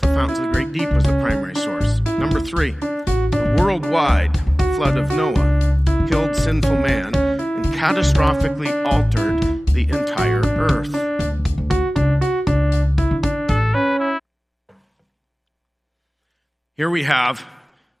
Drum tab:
HH |xxxxxxxxxxxxxx|xxxxxxxxxxxxxx|xxxxxxxxxxxxxx|xxxxxxxxxxxx--|
BD |o---o----o---o|o--ooo-o-ooooo|o---o----o---o|o--ooo-o-ooo--|